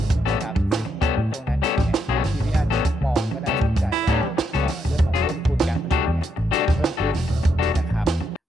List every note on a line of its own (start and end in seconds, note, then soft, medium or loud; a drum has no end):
0.10 0.34 A1 medium
0.10 muted clean electric guitar stroke soft
0.10 kick loud
0.10 closed hi-hat medium
0.10 muted conga soft
0.10 low conga medium
0.25 0.39 G3 medium
0.25 0.40 B3 medium
0.25 0.40 C#4 medium
0.25 0.40 A4 medium
0.25 snare soft
0.25 muted conga soft
0.40 muted clean electric guitar stroke soft
0.40 closed hi-hat medium
0.40 high conga medium
0.55 0.71 G2 medium
0.55 muted clean electric guitar stroke soft
0.55 kick medium
0.71 0.83 A2 loud
0.71 snare loud
0.71 closed hi-hat medium
0.85 muted clean electric guitar stroke medium
0.85 high conga medium
1.01 1.20 G3 medium
1.01 1.17 B3 medium
1.01 1.17 C#4 medium
1.01 1.16 A4 medium
1.01 muted fingered electric bass stroke soft
1.01 kick medium
1.01 closed hi-hat medium
1.01 low conga medium
1.17 1.29 A2 medium
1.17 muted clean electric guitar stroke medium
1.32 muted clean electric guitar stroke medium
1.32 closed hi-hat loud
1.47 1.60 C#2 medium
1.47 muted clean electric guitar stroke medium
1.47 muted conga soft
1.62 1.81 G3 medium
1.62 1.77 B3 medium
1.62 1.77 C#4 medium
1.62 1.76 A4 loud
1.62 snare soft
1.62 closed hi-hat medium
1.77 1.90 A1 medium
1.77 muted clean electric guitar stroke soft
1.77 kick medium
1.77 snare soft
1.77 high conga medium
1.93 muted clean electric guitar stroke soft
1.93 snare loud
1.93 closed hi-hat medium
2.08 2.21 B1 medium
2.08 2.24 G3 medium
2.08 2.24 B3 medium
2.08 2.24 C#4 medium
2.08 2.24 A4 medium
2.08 muted conga soft
2.24 2.36 G1 loud
2.24 muted clean electric guitar stroke soft
2.24 snare soft
2.24 open hi-hat medium
2.24 high conga medium
2.39 2.51 G#1 medium
2.39 muted clean electric guitar stroke soft
2.39 low conga medium
2.54 2.79 A1 medium
2.54 muted clean electric guitar stroke soft
2.54 kick loud
2.54 closed hi-hat medium
2.54 muted conga soft
2.54 low conga medium
2.70 2.84 G3 medium
2.70 2.85 B3 medium
2.70 2.85 C#4 medium
2.70 2.86 A4 medium
2.70 snare soft
2.70 muted conga soft
2.85 muted clean electric guitar stroke soft
2.85 kick medium
2.85 closed hi-hat medium
2.85 high conga medium
3.01 3.13 C#2 medium
3.01 muted clean electric guitar stroke soft
3.15 3.28 A2 loud
3.15 snare loud
3.15 closed hi-hat medium
3.31 muted clean electric guitar stroke soft
3.31 muted conga soft
3.31 high conga medium
3.46 3.65 G3 medium
3.46 3.61 B3 medium
3.46 3.61 C#4 medium
3.46 3.60 A4 medium
3.46 muted fingered electric bass stroke medium
3.46 closed hi-hat medium
3.46 low conga medium
3.61 3.76 A2 medium
3.61 muted clean electric guitar stroke soft
3.61 kick medium
3.76 3.89 G2 loud
3.76 muted clean electric guitar stroke medium
3.76 kick loud
3.76 closed hi-hat medium
3.76 muted conga soft
3.92 4.31 E4 loud
3.92 muted clean electric guitar stroke soft
3.92 snare soft
3.92 muted conga soft
4.07 4.20 A2 loud
4.07 4.27 G3 medium
4.07 4.23 B3 medium
4.07 4.22 C#4 medium
4.07 4.22 A4 medium
4.07 kick medium
4.07 closed hi-hat medium
4.23 muted clean electric guitar stroke soft
4.23 high conga medium
4.37 muted clean electric guitar stroke soft
4.37 muted fingered electric bass stroke soft
4.37 snare loud
4.37 closed hi-hat medium
4.53 4.66 C#2 medium
4.53 4.68 G3 medium
4.53 4.68 B3 medium
4.53 4.68 C#4 medium
4.53 4.69 A4 medium
4.53 snare soft
4.53 muted conga soft
4.53 high conga medium
4.68 muted clean electric guitar stroke soft
4.68 snare soft
4.68 open hi-hat loud
4.68 high conga medium
4.85 4.97 D#1 medium
4.85 muted clean electric guitar stroke soft
4.85 low conga medium
4.98 5.24 E1 medium
4.98 muted clean electric guitar stroke soft
4.98 kick loud
4.98 closed hi-hat medium
4.98 muted conga soft
4.98 low conga medium
5.14 5.28 G3 medium
5.14 5.29 D4 medium
5.14 5.29 F#4 medium
5.14 5.29 A4 medium
5.14 snare soft
5.28 muted clean electric guitar stroke medium
5.28 closed hi-hat medium
5.28 high conga medium
5.45 5.58 B1 medium
5.45 muted clean electric guitar stroke soft
5.45 kick medium
5.59 5.74 E2 loud
5.59 snare loud
5.59 closed hi-hat loud
5.75 muted clean electric guitar stroke soft
5.75 muted conga soft
5.75 high conga medium
5.90 6.10 G3 medium
5.90 6.07 D4 medium
5.90 6.06 F#4 loud
5.90 6.06 A4 loud
5.90 muted fingered electric bass stroke soft
5.90 kick medium
5.90 closed hi-hat medium
5.90 low conga medium
6.07 6.20 E2 medium
6.07 muted clean electric guitar stroke soft
6.21 muted clean electric guitar stroke soft
6.21 closed hi-hat medium
6.21 muted conga soft
6.36 6.50 A1 medium
6.36 muted clean electric guitar stroke soft
6.36 muted conga soft
6.51 6.71 G3 medium
6.51 6.66 D4 medium
6.51 6.66 F#4 loud
6.51 6.66 A4 loud
6.51 snare soft
6.51 closed hi-hat medium
6.67 6.80 E1 medium
6.67 muted clean electric guitar stroke soft
6.67 kick medium
6.67 snare soft
6.67 high conga medium
6.83 muted clean electric guitar stroke soft
6.83 snare loud
6.83 closed hi-hat medium
6.97 7.11 G1 loud
6.97 7.12 G3 medium
6.97 7.12 D4 medium
6.97 7.12 F#4 medium
6.97 7.13 A4 medium
7.13 7.27 E1 loud
7.13 muted clean electric guitar stroke soft
7.13 snare soft
7.13 open hi-hat medium
7.13 high conga medium
7.28 7.42 D#1 medium
7.28 muted clean electric guitar stroke soft
7.28 low conga medium
7.43 7.70 E1 loud
7.43 muted clean electric guitar stroke soft
7.43 kick loud
7.43 closed hi-hat medium
7.43 muted conga soft
7.43 low conga medium
7.59 7.73 G3 medium
7.59 7.73 D4 medium
7.59 7.73 F#4 medium
7.59 7.73 A4 medium
7.59 snare soft
7.74 muted clean electric guitar stroke medium
7.74 kick loud
7.74 closed hi-hat medium
7.74 high conga medium
7.89 8.03 A1 medium
7.89 muted clean electric guitar stroke soft
8.06 8.18 E2 loud
8.06 snare loud
8.06 closed hi-hat loud
8.21 muted clean electric guitar stroke soft
8.21 muted conga soft
8.21 high conga medium